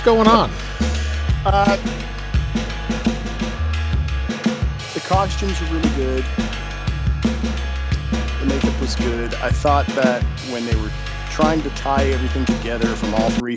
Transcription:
Already playing: sub bass G1
0.09 ride
0.25 sub bass G1, snare, ride
0.44 ride
0.59 ride
0.79 sub bass D2, snare
0.95 ride
1.14 ride
1.29 sub bass G1, kick, ride
1.49 kick
1.65 snare, ride
1.85 snare
2.00 ride
2.18 ride
2.34 sub bass G#1, kick, ride
2.55 snare
2.70 ride
2.89 snare
3.04 sub bass G#1, snare, ride
3.25 snare
3.39 snare, ride
3.58 sub bass D#2
3.73 ride
3.93 kick
4.08 sub bass C2, ride
4.29 snare
4.44 snare, ride
4.62 kick
4.79 open hi-hat
5.13 sub bass C2, kick, ride
5.49 ride
5.67 ride
5.83 sub bass C2, snare, ride
6.02 ride
6.17 ride
6.38 sub bass G1, snare
6.53 ride
6.71 ride
6.87 sub bass C2, kick, ride
7.07 kick
7.22 snare, ride
7.43 snare
7.57 ride
7.76 ride
7.92 sub bass C2, kick, ride
8.12 snare
8.28 ride
8.48 snare
8.61 sub bass C2, snare, ride
8.81 snare
8.97 snare, ride
9.16 sub bass G1
9.32 ride
9.51 kick
9.67 sub bass D#2, ride
9.88 snare
10.02 snare, ride
10.21 kick
10.37 open hi-hat
10.72 sub bass G1, kick, ride
11.06 ride
11.26 ride
11.41 sub bass G1, snare, ride
11.59 ride
11.76 ride
11.96 sub bass D2, snare
12.12 ride
12.30 ride
12.47 sub bass G1, snare, ride
12.65 ride
12.81 snare, ride
13.02 snare
13.16 snare, ride
13.27 snare, ride
13.35 snare, ride

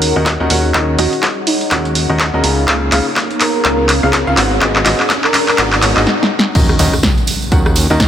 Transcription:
Already playing: analog synth bass D#2, upright piano D#3 C#4 F#4 A#4 F#5, ambient pad D#4 G#4 C#5 F#5, digital synth lead A#4, riser
0.02 closed hi-hat, open hi-hat
0.16 analog synth bass D#2, upright piano D#3 C#4 F#4 A#4 D#5
0.26 kick, snare, clap, closed hi-hat
0.40 analog synth bass D#2, upright piano D#3 C#4 F#4 A#4 D#5
0.50 analog synth bass D#2, upright piano D#3 C#4 F#4 A#4 F#5, open hi-hat
0.74 analog synth bass D#2, upright piano D#3 C#4 F#4 A#4 D#5, kick, clap, closed hi-hat
0.98 analog synth bass D#2, upright piano D#3 C#4 F#4 A#4 D#5, digital synth lead F#4, closed hi-hat, open hi-hat
1.13 closed hi-hat
1.23 kick, snare, clap, closed hi-hat
1.47 digital synth lead D#4, closed hi-hat, open hi-hat
1.61 digital synth lead D#4, closed hi-hat
1.71 analog synth bass D#2, upright piano D#3 C#4 F#4 A#4 F#5, kick, clap, closed hi-hat
1.85 closed hi-hat
1.95 closed hi-hat, open hi-hat
2.10 analog synth bass D#2, upright piano D#3 C#4 F#4 A#4 D#5
2.19 kick, snare, clap, closed hi-hat
2.34 analog synth bass D#2, upright piano C#3 C#4 F#4 A#4 D#5
2.44 analog synth bass C#2, upright piano C#3 C#4 F4 G#4 A#5, ambient pad D#4, closed hi-hat, open hi-hat
2.55 ambient pad G#4
2.68 analog synth bass C#2, upright piano C#3 C#4 F4 G#4 F5, kick, clap, closed hi-hat
2.83 ambient pad C#5
2.92 analog synth bass C#2, upright piano C#3 C#4 F4 G#4 F5, clap, closed hi-hat, open hi-hat
3.16 kick, snare, clap, closed hi-hat
3.22 ambient pad F5
3.31 closed hi-hat
3.40 digital synth lead A#4, clap, closed hi-hat, open hi-hat
3.65 analog synth bass C#2, upright piano C#3 C#4 F4 G#4 A#5, kick, clap, closed hi-hat
3.89 clap, closed hi-hat, open hi-hat
4.03 analog synth bass C#2, upright piano C#3 C#4 F4 G#4 F5
4.13 kick, snare, clap, closed hi-hat
4.27 analog synth bass C#2, upright piano C#4 F4 G#4 F5
4.37 analog synth bass G#1, upright piano G#2 B3 F#4 G#4 F#5, clap, closed hi-hat, open hi-hat
4.61 analog synth bass G#1, upright piano G#2 B3 F#4 G#4 D#5, kick, clap, closed hi-hat
4.76 clap
4.86 analog synth bass G#1, upright piano G#2 B3 F#4 G#4 D#5, snare, clap, closed hi-hat, open hi-hat
5.00 clap
5.10 kick, snare, clap, closed hi-hat
5.24 digital synth lead A#4, clap
5.34 digital synth lead A#4, ambient pad F#5, clap, closed hi-hat, open hi-hat
5.48 digital synth lead A#4, clap, closed hi-hat
5.58 analog synth bass G#1, upright piano G#2 B3 F#4 G#4 F#5, kick, clap, closed hi-hat, swell
5.72 clap, closed hi-hat
5.82 analog synth bass G#1, upright piano G#2 B3 F#4 G#4 C#5, clap, closed hi-hat, open hi-hat
5.97 analog synth bass G#1, upright piano G#2 B3 F#4 G#4 D#5, clap
6.07 snare
6.23 snare
6.39 snare
6.55 analog synth bass D#2, upright piano D#3 C#4 F#4 A#4 D#5, kick, closed hi-hat, crash, tambourine, impact
6.69 cross-stick, tambourine
6.79 analog synth bass D#2, upright piano D#3 C#4 F#4 A#4 D#5, closed hi-hat, open hi-hat, tambourine
6.93 cross-stick, tambourine
7.03 kick, snare, closed hi-hat, tambourine
7.18 closed hi-hat, tambourine
7.27 closed hi-hat, open hi-hat, tambourine
7.42 tambourine
7.52 analog synth bass D#2, upright piano D#3 C#4 F#4 A#4 F#5, kick, closed hi-hat, tambourine
7.66 cross-stick, tambourine
7.76 closed hi-hat, open hi-hat, tambourine
7.90 analog synth bass D#2, upright piano D#3 C#4 F#4 A#4 D#5, tambourine
8.00 kick, snare, closed hi-hat, tambourine

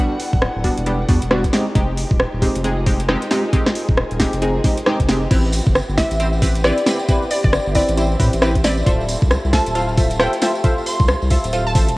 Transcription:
Already playing: synth stab G3 B3 D4 F#4, violin section G3 B3 D4 F#5, analog synth pad E4 A4 D5
0.20 open hi-hat
0.33 sub bass D1, kick
0.42 cross-stick
0.55 sub bass D1
0.64 synth stab G3 B3 D4 F#4, kick, open hi-hat
0.78 sub bass E1, closed hi-hat
0.86 synth stab G3 B3 D4 G4, closed hi-hat
1.09 sub bass E2, synth stab G3 B3 D4 F#4, kick, open hi-hat
1.22 sub bass E1, closed hi-hat
1.31 synth stab G3 B3 D4 F#4, cross-stick
1.44 kick, closed hi-hat
1.53 synth stab G#3 C4 D#4 G4, violin section G#3 C4 D#4 G4, analog synth pad F4, snare, open hi-hat
1.75 sub bass F1, synth stab G#3 C4 D#4 G4, kick, closed hi-hat
1.98 open hi-hat
2.03 analog synth pad D#5
2.11 sub bass D#1, kick
2.20 cross-stick
2.31 sub bass D#1, analog synth pad A#4
2.42 synth stab G#3 C4 D#4 G4, kick, open hi-hat
2.56 sub bass F1, closed hi-hat
2.64 synth stab G#3 C4 D#4 G#4, closed hi-hat
2.86 synth stab G#3 C4 D#4 G4, kick, open hi-hat
3.00 closed hi-hat
3.09 synth stab G#3 C4 D#4 G4, cross-stick
3.22 closed hi-hat
3.31 synth stab G#3 C4 D#4 G4, violin section G#4, snare, open hi-hat
3.53 synth stab G#3 C4 D#4 G4, kick, closed hi-hat
3.67 cross-stick, snare
3.75 open hi-hat
3.89 sub bass D#1, kick
3.97 cross-stick
4.11 sub bass D#1, closed hi-hat
4.20 synth stab G#3 C4 D#4 G4, kick, snare, open hi-hat
4.33 sub bass F1, closed hi-hat
4.42 synth stab G#3 C4 D#4 G#4, closed hi-hat
4.64 synth stab G#3 C4 D#4 G4, kick, open hi-hat
4.77 closed hi-hat
4.86 synth stab G#3 C4 D#4 G4, cross-stick
5.00 sub bass F1, kick, closed hi-hat
5.08 synth stab G#3 C4 D#4 G4, snare, open hi-hat
5.31 sub bass A1, violin section B3 E4 G4, synth stab C4 E4 G4 B4, analog synth pad G4, kick, closed hi-hat, tambourine, crash
5.45 tambourine
5.52 open hi-hat, tambourine
5.61 analog synth pad C6
5.66 sub bass G1, kick, tambourine
5.75 cross-stick, tambourine
5.89 sub bass G1, tambourine
5.97 synth stab C4 E4 G4 B4, synth pluck E5, kick, snare, open hi-hat, tambourine
6.11 sub bass A1, closed hi-hat, tambourine
6.20 synth stab C4 E4 G4 C5, closed hi-hat, tambourine
6.33 tambourine
6.42 synth stab C4 E4 G4 B4, kick, open hi-hat, tambourine
6.55 closed hi-hat, tambourine
6.64 synth stab C4 E4 G4 B4, synth pluck D5, cross-stick, tambourine
6.78 closed hi-hat, tambourine
6.84 synth stab C4 E4 G4 B4, analog synth pad E5, snare, open hi-hat, tambourine
6.99 tambourine
7.08 synth stab C4 E4 G4 B4, kick, closed hi-hat, tambourine
7.22 tambourine
7.30 synth pluck D5, open hi-hat, tambourine
7.44 sub bass G1, synth pluck D5, kick, tambourine
7.53 cross-stick, tambourine
7.66 sub bass G1, tambourine
7.75 synth stab C4 E4 G4 B4, synth pluck D5, kick, open hi-hat, tambourine
7.88 sub bass A1, closed hi-hat, tambourine
7.97 synth stab C4 E4 G4 C5, closed hi-hat, tambourine
8.12 tambourine
8.20 sub bass A2, synth stab C4 E4 G4 B4, kick, open hi-hat, tambourine
8.33 sub bass A1, closed hi-hat, tambourine
8.42 synth stab C4 E4 G4 B4, cross-stick, tambourine
8.55 kick, closed hi-hat, tambourine
8.64 synth stab C4 E4 G4 B4, synth pluck D5, snare, open hi-hat, tambourine
8.77 tambourine
8.86 sub bass D1, violin section A3 F4, synth stab F4 A4 C5 E5, kick, closed hi-hat, tambourine
9.00 tambourine
9.09 open hi-hat, tambourine
9.22 sub bass C2, kick, tambourine
9.31 cross-stick, tambourine
9.44 sub bass C2, tambourine
9.53 synth stab F4 A4 C5 E5, synth pluck A5, kick, snare, open hi-hat, tambourine
9.66 sub bass D1, closed hi-hat, tambourine
9.75 synth stab F4 A4 C5 F5, closed hi-hat, tambourine
9.89 tambourine
9.97 synth stab F4 A4 C5 E5, kick, open hi-hat, tambourine
10.10 closed hi-hat, tambourine
10.20 synth stab F4 A4 C5 E5, synth pluck G5, cross-stick, tambourine
10.33 closed hi-hat, tambourine
10.42 synth stab F4 A4 C5 E5, snare, open hi-hat, tambourine
10.55 tambourine
10.64 synth stab F4 A4 C5 E5, kick, closed hi-hat, tambourine
10.78 tambourine
10.86 synth pluck C6, open hi-hat, tambourine
11.00 sub bass C2, kick
11.08 cross-stick, tambourine
11.22 sub bass C2, tambourine
11.30 synth stab F4 A4 C5 E5, kick, open hi-hat, tambourine
11.44 sub bass D1, closed hi-hat, tambourine
11.53 synth stab F4 A4 C5 F5, closed hi-hat, tambourine
11.67 synth pluck A5, tambourine
11.75 sub bass A1, synth stab F4 A4 C5 E5, kick, open hi-hat, tambourine
11.88 sub bass D1, closed hi-hat, tambourine

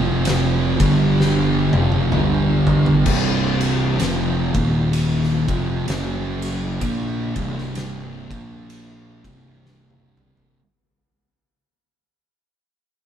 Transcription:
Already playing: fingered electric bass F1, distorted electric guitar F2 C3 F3
0.25 snare, ride
0.79 fingered electric bass G1, distorted electric guitar G2 D3 G3, kick, ride
1.20 snare
1.72 fingered electric bass F1, distorted electric guitar F2 C3 F3, high tom
1.92 high tom
2.11 fingered electric bass G1, distorted electric guitar G2 D3 G3, mid tom
2.67 floor tom
2.86 floor tom
3.05 fingered electric bass C1, distorted electric guitar C2 G2 C3, kick, crash
3.61 ride
3.99 fingered electric bass F1, distorted electric guitar F2 C3 F3, snare, ride
4.54 fingered electric bass D#1, distorted electric guitar D#2 A#2 D#3, kick, ride
4.93 ride
5.23 snare
5.48 fingered electric bass F1, distorted electric guitar F2 C3 F3, kick, ride
5.87 fingered electric bass F#1, distorted electric guitar F#2 C#3 F#3, snare, ride
6.42 ride
6.81 fingered electric bass A#1, distorted electric guitar A#2 F3 A#3, kick, ride
7.36 fingered electric bass C1, distorted electric guitar C2 G2 C3, kick, ride
7.58 snare
7.75 snare, ride
8.29 fingered electric bass A#1, distorted electric guitar A#2 F3 A#3, kick, ride
8.70 ride
9.24 fingered electric bass C1, distorted electric guitar C2 G2 C3, kick, ride
9.66 snare
9.90 high tom
10.17 mid tom
10.37 floor tom

